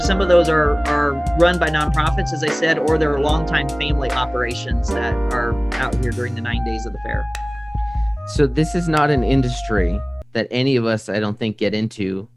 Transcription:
0.00 2.43 A#3 medium
0.00 2.43 D4 medium
0.00 1.69 F5 loud
0.05 0.63 C2 loud
0.05 2.44 D#4 medium
0.05 2.45 G4 medium
0.05 2.46 C5 medium
0.05 kick loud
0.05 closed hi-hat medium
0.45 closed hi-hat medium
0.66 1.08 C2 loud
0.66 kick medium
0.86 2.46 C6 medium
0.86 clap loud
0.86 closed hi-hat medium
1.06 1.25 D#2 loud
1.26 1.85 C2 loud
1.26 kick medium
1.26 closed hi-hat soft
1.40 closed hi-hat medium
1.54 closed hi-hat medium
1.67 2.50 G5 loud
1.67 closed hi-hat medium
1.81 closed hi-hat medium
1.87 2.46 C3 loud
1.87 kick loud
1.94 closed hi-hat medium
2.07 kick medium
2.07 closed hi-hat medium
2.47 3.29 A3 medium
2.47 3.29 C#4 medium
2.47 3.28 D#4 medium
2.47 3.30 F#4 medium
2.47 3.30 B4 medium
2.47 2.91 F#5 loud
2.47 clap loud
2.47 closed hi-hat medium
2.88 3.28 B1 loud
2.88 5.32 F5 loud
2.88 closed hi-hat medium
3.26 3.88 A#1 loud
3.26 4.87 G#3 medium
3.26 4.87 C4 medium
3.26 4.88 D#4 medium
3.26 kick loud
3.26 closed hi-hat medium
3.32 4.89 F4 medium
3.32 4.90 A#4 medium
3.69 closed hi-hat medium
3.90 4.52 A#1 loud
3.90 kick loud
4.10 clap loud
4.10 closed hi-hat medium
4.51 4.70 A#2 loud
4.51 closed hi-hat medium
4.71 5.10 D2 loud
4.71 kick loud
4.88 6.49 G3 medium
4.88 6.49 A#3 medium
4.88 6.50 D4 medium
4.88 closed hi-hat medium
4.94 6.51 F4 medium
4.94 6.52 A#4 medium
5.12 5.50 G1 loud
5.12 kick loud
5.31 closed hi-hat medium
5.52 5.91 G1 loud
5.52 kick medium
5.72 clap loud
5.72 closed hi-hat soft
5.83 closed hi-hat soft
5.93 6.51 G2 loud
5.93 kick medium
5.93 closed hi-hat medium
6.03 closed hi-hat medium
6.12 open hi-hat medium
6.53 7.12 G#1 loud
6.53 6.91 G5 loud
6.53 kick loud
6.95 7.32 G#5 loud
7.14 7.73 G#1 medium
7.14 kick medium
7.35 8.12 G#5 loud
7.35 finger snap loud
7.75 8.17 G#1 loud
7.75 kick medium
7.95 kick medium
8.15 8.35 G#2 medium
8.15 8.31 D#5 medium
8.36 8.94 G#1 loud
8.36 kick medium
8.57 9.80 F5 loud
8.97 finger snap loud
9.17 9.37 G1 medium
9.17 kick medium
9.37 9.76 G1 medium
9.78 10.22 C2 loud
9.78 10.18 D#5 medium
9.78 kick loud

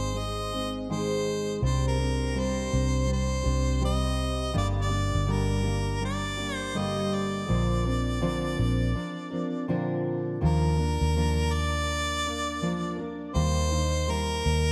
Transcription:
0.00 1.58 G#1 medium
0.00 0.12 G#3 soft
0.00 0.13 C4 soft
0.00 0.14 D#4 soft
0.00 0.14 G#4 soft
0.00 0.20 C5 medium
0.14 0.51 G#3 medium
0.14 0.51 C4 medium
0.14 0.52 D#4 medium
0.14 0.51 G#4 medium
0.18 0.74 D#5 loud
0.52 0.89 G#3 soft
0.52 0.89 C4 soft
0.52 0.89 D#4 soft
0.52 0.89 G#4 soft
0.89 1.62 G#2 medium
0.89 1.62 D#3 medium
0.89 1.62 G#3 medium
0.89 1.63 C4 medium
0.89 1.63 D#4 medium
0.89 1.63 G#4 medium
0.89 1.59 C5 medium
1.62 2.68 C2 medium
1.62 1.99 C3 medium
1.62 1.99 G3 medium
1.62 1.99 C4 medium
1.62 1.98 D4 medium
1.62 1.97 G4 medium
1.62 1.84 C5 medium
1.88 2.41 A#4 medium
1.98 2.34 C4 soft
1.98 2.34 D4 soft
1.98 2.35 G4 soft
2.34 2.71 C3 medium
2.34 2.72 G3 medium
2.34 2.72 C4 medium
2.34 2.72 D4 medium
2.34 2.70 G4 medium
2.40 3.11 C5 medium
2.71 3.42 C2 medium
2.71 3.06 C4 soft
2.71 3.07 D4 soft
2.71 3.08 G4 medium
3.06 3.44 G3 soft
3.06 3.45 C4 medium
3.06 3.44 D4 medium
3.06 3.42 G4 medium
3.13 3.80 C5 medium
3.43 4.52 C2 medium
3.43 3.81 C4 soft
3.43 3.82 D4 soft
3.43 3.81 G4 soft
3.80 4.53 C3 medium
3.80 4.53 G3 medium
3.80 4.53 C4 medium
3.80 4.54 G4 medium
3.85 4.53 D#5 medium
4.53 5.10 G1 medium
4.53 4.91 G2 medium
4.53 4.91 D3 medium
4.53 4.91 G3 medium
4.53 4.90 A#3 medium
4.53 4.89 D4 medium
4.53 4.88 G4 medium
4.57 4.67 D5 medium
4.82 5.34 D5 loud
4.89 5.27 G3 soft
4.89 5.27 A#3 soft
4.89 5.27 D4 medium
4.89 5.27 G4 medium
5.15 7.45 G1 loud
5.26 5.64 G2 medium
5.26 5.65 D3 medium
5.26 5.64 G3 medium
5.26 5.64 A#3 medium
5.26 5.63 D4 medium
5.26 5.62 G4 medium
5.32 6.04 A#4 medium
5.63 5.99 G3 soft
5.63 6.00 A#3 soft
5.63 6.01 D4 soft
5.63 6.01 G4 soft
6.00 6.38 G3 medium
6.00 6.39 A#3 soft
6.00 6.37 D4 medium
6.00 6.36 G4 medium
6.05 6.55 D5 medium
6.37 6.74 G3 soft
6.37 6.74 A#3 soft
6.37 6.75 D4 soft
6.37 6.75 G4 medium
6.55 6.80 C5 medium
6.74 7.47 G2 medium
6.74 7.47 D3 medium
6.74 7.48 G3 medium
6.74 7.48 A#3 medium
6.74 7.49 G4 medium
6.78 7.16 D#5 medium
7.14 9.70 D5 medium
7.47 8.55 A#1 medium
7.47 7.85 A#2 medium
7.47 7.85 D3 medium
7.47 7.85 F3 medium
7.47 7.85 C4 medium
7.47 7.84 D4 medium
7.47 7.83 A#4 medium
7.84 8.21 F3 soft
7.84 8.21 C4 soft
7.84 8.21 D4 soft
7.84 8.22 A#4 soft
8.21 8.58 A#2 medium
8.21 8.58 D3 medium
8.21 8.58 F3 medium
8.21 8.58 C4 loud
8.21 8.57 D4 medium
8.21 8.56 A#4 loud
8.57 8.93 A#1 loud
8.57 8.93 F3 medium
8.57 8.94 C4 medium
8.57 8.94 D4 medium
8.57 8.95 A#4 medium
8.94 9.32 F3 medium
8.94 9.31 C4 medium
8.94 9.30 D4 medium
8.94 9.29 A#4 medium
9.31 9.67 F3 medium
9.31 9.68 C4 medium
9.31 9.68 D4 medium
9.31 9.68 A#4 medium
9.68 10.42 A#2 medium
9.68 10.40 D3 medium
9.68 10.41 F3 medium
9.68 10.41 C4 medium
9.68 10.41 D4 medium
9.68 10.42 A#4 medium
10.41 10.97 D#2 loud
10.41 10.78 D#3 medium
10.41 10.78 F3 medium
10.41 10.78 A#3 medium
10.41 10.78 D4 medium
10.41 10.76 A#4 medium
10.41 11.55 A#4 medium
10.78 11.15 A#3 soft
10.78 11.16 D4 medium
10.78 11.15 A#4 medium
11.01 13.31 D#2 medium
11.16 12.25 F3 medium
11.16 12.28 A#3 medium
11.16 12.26 D4 medium
11.16 12.26 A#4 medium
11.54 12.99 D5 loud
12.26 12.62 A#3 soft
12.26 12.62 D4 medium
12.26 12.62 A#4 medium
12.62 12.99 F3 medium
12.62 12.99 A#3 medium
12.62 12.98 D4 medium
12.62 12.97 A#4 medium
12.98 13.34 A#3 soft
12.98 13.35 D4 medium
12.98 13.35 A#4 medium
13.34 14.41 D#2 loud
13.34 13.71 D#3 medium
13.34 13.71 G3 medium
13.34 13.72 A#3 medium
13.34 13.71 D#4 medium
13.34 13.70 A#4 medium
13.34 14.12 C5 loud
13.71 14.07 A#3 soft
13.71 14.08 D#4 medium
13.71 14.08 A#4 medium
14.07 14.72 G3 medium
14.07 14.72 A#3 medium
14.07 14.72 D#4 medium
14.07 14.72 A#4 medium
14.07 14.72 A#4 loud
14.46 14.72 D#2 medium

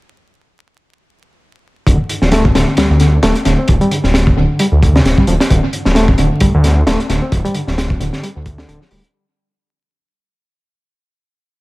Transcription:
1.87 1.96 D1 medium
1.87 1.97 D3 medium
1.87 kick loud
1.87 closed hi-hat medium
2.09 closed hi-hat medium
2.22 2.51 D1 medium
2.22 2.30 F3 medium
2.22 snare medium
2.32 2.44 A3 loud
2.32 snare loud
2.32 closed hi-hat medium
2.45 kick medium
2.55 2.64 D1 medium
2.55 2.77 D3 medium
2.55 snare loud
2.55 closed hi-hat medium
2.77 2.88 D2 soft
2.77 2.88 G3 medium
2.77 snare loud
2.77 closed hi-hat medium
2.90 3.19 D2 medium
3.00 3.06 D3 medium
3.00 snare soft
3.00 closed hi-hat medium
3.23 3.32 D1 loud
3.23 3.35 A3 loud
3.23 snare loud
3.23 closed hi-hat loud
3.35 closed hi-hat soft
3.45 3.55 D1 loud
3.45 3.57 D3 medium
3.45 snare soft
3.45 closed hi-hat medium
3.58 3.66 C4 medium
3.68 3.78 D1 loud
3.68 kick loud
3.68 closed hi-hat medium
3.81 3.91 G3 loud
3.81 closed hi-hat soft
3.91 3.97 D3 medium
3.91 closed hi-hat medium
4.04 4.32 D1 medium
4.04 snare soft
4.14 snare loud
4.14 closed hi-hat medium
4.27 kick medium
4.36 4.46 D1 medium
4.36 4.58 D3 medium
4.59 4.66 G3 medium
4.59 closed hi-hat medium
4.72 5.00 D2 medium
4.82 kick medium
4.82 closed hi-hat medium
4.95 5.03 C3 medium
4.95 snare loud
5.04 5.14 D1 loud
5.04 snare loud
5.04 closed hi-hat medium
5.18 5.26 G3 medium
5.18 kick medium
5.27 5.37 D1 loud
5.27 5.34 F3 loud
5.27 closed hi-hat medium
5.40 snare loud
5.40 closed hi-hat medium
5.50 5.60 D1 loud
5.50 5.60 D3 medium
5.50 kick loud
5.50 closed hi-hat medium
5.73 closed hi-hat medium
5.85 6.14 D1 medium
5.85 5.94 F3 medium
5.85 snare medium
5.95 6.08 A3 loud
5.95 snare loud
5.95 closed hi-hat medium
6.08 kick loud
6.18 6.28 D1 medium
6.18 6.40 D3 medium
6.18 closed hi-hat medium
6.40 6.51 D2 soft
6.40 6.51 G3 medium
6.40 kick loud
6.40 closed hi-hat medium
6.54 6.83 D2 medium
6.64 6.70 D3 medium
6.64 snare soft
6.64 closed hi-hat medium
6.87 6.96 D1 loud
6.87 6.99 A3 loud
6.87 snare loud
6.87 closed hi-hat medium
7.00 closed hi-hat soft
7.09 7.19 D1 loud
7.09 7.21 D3 medium
7.09 snare soft
7.09 closed hi-hat medium
7.22 7.30 C4 medium
7.32 7.41 D1 loud
7.32 kick loud
7.32 closed hi-hat medium
7.45 7.54 G3 loud
7.45 closed hi-hat soft
7.55 7.61 D3 medium
7.55 closed hi-hat medium
7.68 7.96 D1 medium
7.68 snare soft
7.78 snare loud
7.78 closed hi-hat medium
7.90 kick loud
8.00 8.10 D1 medium
8.00 8.22 D3 medium
8.00 closed hi-hat medium
8.13 snare soft
8.23 8.29 G3 medium
8.23 closed hi-hat medium
8.36 8.64 D2 medium
8.46 kick loud
8.46 closed hi-hat medium
8.58 8.66 D3 loud
8.58 snare loud
8.68 8.78 D1 loud
8.68 8.78 D3 loud
8.68 closed hi-hat medium
8.81 8.86 F3 medium
8.81 snare soft
8.91 9.01 D1 loud
8.91 9.01 G3 medium
8.91 open hi-hat medium
9.04 closed hi-hat soft

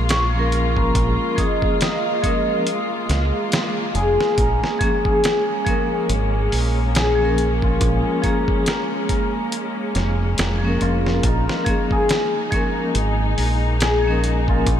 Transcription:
0.00 0.91 A#1 medium
0.00 14.79 G#3 medium
0.00 14.79 A#3 medium
0.00 0.46 F4 medium
0.00 4.39 F4 medium
0.09 2.65 C#5 loud
0.09 snare loud
0.09 closed hi-hat medium
0.30 1.31 F3 medium
0.30 1.33 A#3 medium
0.36 1.35 C#4 medium
0.36 1.36 A#4 loud
0.52 closed hi-hat medium
0.77 3.60 A#4 medium
0.77 kick loud
0.95 1.16 A#1 loud
0.95 kick loud
0.95 closed hi-hat medium
1.36 1.75 F3 medium
1.36 1.76 A#3 medium
1.36 1.77 C#4 medium
1.36 1.81 D#5 medium
1.36 kick loud
1.36 closed hi-hat medium
1.41 1.77 G#4 loud
1.62 kick loud
1.81 2.25 D#5 medium
1.81 snare loud
1.81 closed hi-hat medium
2.22 2.61 F3 medium
2.22 2.61 A#3 medium
2.22 2.62 C#4 medium
2.22 4.63 D#5 medium
2.22 kick medium
2.22 closed hi-hat medium
2.27 2.63 A#4 loud
2.67 closed hi-hat medium
3.09 3.31 C#2 medium
3.09 snare medium
3.09 closed hi-hat medium
3.52 snare loud
3.52 closed hi-hat medium
3.95 4.16 F1 loud
3.95 5.05 G#4 medium
3.95 closed hi-hat medium
4.21 snare medium
4.38 4.59 A#1 loud
4.38 11.25 C#4 medium
4.38 7.21 A#4 loud
4.38 kick loud
4.38 closed hi-hat medium
4.64 snare medium
4.79 5.18 F3 medium
4.79 5.19 A#3 medium
4.79 5.19 C#4 medium
4.79 kick loud
4.79 closed hi-hat medium
4.84 5.20 G#4 loud
5.05 6.95 G#4 medium
5.05 kick medium
5.24 snare loud
5.24 closed hi-hat medium
5.65 6.04 F3 medium
5.65 6.04 A#3 medium
5.65 6.05 C#4 medium
5.65 kick medium
5.65 closed hi-hat medium
5.70 6.06 A#4 loud
6.09 6.48 G#1 medium
6.09 closed hi-hat medium
6.52 7.77 A#1 medium
6.52 open hi-hat medium
6.95 9.99 G#4 loud
6.95 snare loud
6.95 closed hi-hat medium
7.16 8.17 F3 loud
7.16 8.19 A#3 medium
7.22 8.20 C#4 medium
7.22 8.22 A#4 loud
7.38 closed hi-hat medium
7.62 10.81 F4 medium
7.62 kick medium
7.81 8.02 A#1 loud
7.81 kick loud
7.81 closed hi-hat medium
8.22 8.61 F3 loud
8.22 8.62 A#3 medium
8.22 8.62 C#4 medium
8.22 8.67 A#4 medium
8.22 kick medium
8.22 closed hi-hat medium
8.27 8.63 G#4 loud
8.48 kick loud
8.66 9.09 A#4 medium
8.66 snare loud
8.66 closed hi-hat medium
9.09 11.24 A#4 medium
9.09 kick loud
9.09 closed hi-hat medium
9.52 closed hi-hat loud
9.95 10.34 F1 loud
9.95 snare soft
9.95 closed hi-hat medium
10.38 10.77 F1 medium
10.38 snare loud
10.38 closed hi-hat medium
10.58 11.60 F3 medium
10.58 11.62 A#3 medium
10.65 11.63 C#4 medium
10.65 11.65 A#4 loud
10.81 11.19 F1 medium
10.81 14.18 F4 loud
10.81 closed hi-hat medium
11.06 snare medium
11.23 11.45 A#1 loud
11.23 14.79 D#4 medium
11.23 14.08 A#4 loud
11.23 kick loud
11.23 closed hi-hat loud
11.49 snare medium
11.65 12.04 F3 loud
11.65 12.04 A#3 medium
11.65 12.05 C#4 medium
11.65 kick loud
11.65 closed hi-hat medium
11.70 12.06 G#4 loud
11.91 13.81 G#4 loud
11.91 kick medium
12.09 snare loud
12.09 closed hi-hat medium
12.51 12.89 F3 medium
12.51 12.90 A#3 medium
12.51 12.91 C#4 medium
12.51 kick loud
12.51 closed hi-hat medium
12.56 12.92 A#4 loud
12.95 13.33 G#1 loud
12.95 closed hi-hat loud
13.38 14.63 A#1 medium
13.38 open hi-hat medium
13.80 14.79 G#4 loud
13.80 snare loud
13.80 closed hi-hat medium
14.01 14.79 F3 loud
14.01 14.79 A#3 medium
14.08 14.79 C#4 loud
14.08 14.79 A#4 loud
14.24 closed hi-hat medium
14.48 14.79 F4 medium
14.48 kick medium
14.67 14.79 A#1 loud
14.67 kick loud
14.67 closed hi-hat medium

